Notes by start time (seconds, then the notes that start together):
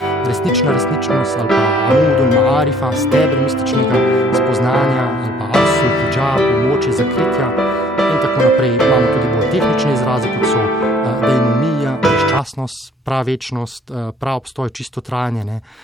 Already playing: G2 D3 G3 E4 G4 B4 F#5
0.48 B3 B4
0.68 G3 E4 G4
1.08 G3 E4 D5
1.49 G3 E4 G4
1.89 C2 G2 C4 E4 C5
2.31 C4 C5
2.92 D4 D5
3.11 C4 E4 C5
3.73 A3 A4
3.92 B2 G3 E4 G4 C5
4.32 B2 E4 C5
4.73 B2 E4 C5
5.54 E2 D3 G3 E4 D5
6.34 G3 E4 G4 D5
6.98 B3 B4
7.16 G3 E4 F#4
7.57 G3 E4 D5
7.98 G3 E4 D5
8.40 C4 C5
8.79 D2 A2 A3 C4 E4 C5 D5
9.41 B3 B4
9.60 A3 E4 A4 D5
10.17 A4
10.23 G3 G4
10.41 A3 E4 G4 A4
10.80 A3 E4 C5
11.22 A3 E4 D5
12.03 G2 D3 G3 E4 B4